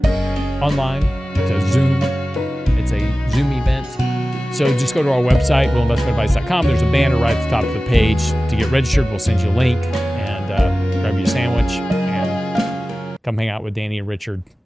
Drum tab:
CC |x-------|--------|--------|--------|
RD |-xxxxxxx|xxxxxxxx|xxxxxxxx|xxxxxxxx|
SD |--r---r-|--r---r-|--r---r-|--r---r-|
BD |o--o----|o--o----|o--o----|o--o----|

CC |--------|
RD |xxxxxxxx|
SD |--o---o-|
BD |o--o----|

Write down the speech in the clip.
online. It's a Zoom. It's a Zoom event. So just go to our website, realinvestmentadvice.com. There's a banner right at the top of the page to get registered. We'll send you a link and uh, grab you a sandwich and come hang out with Danny and Richard